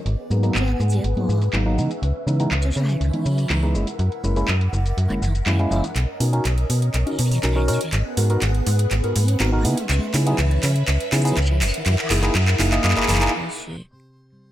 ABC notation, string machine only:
X:1
M:4/4
L:1/8
Q:1/4=122
K:B
V:1 name="String machine"
[B,Gf]6- [B,Gf] [CBe]- | [CBe]6- [CBe] [EAf]- | [EAf]8 | [CAd]8 |
[B,Gf]6- [B,Gf] [CBe]- | [CBe]6- [CBe] [EAf]- | [EAf]6 z2 |]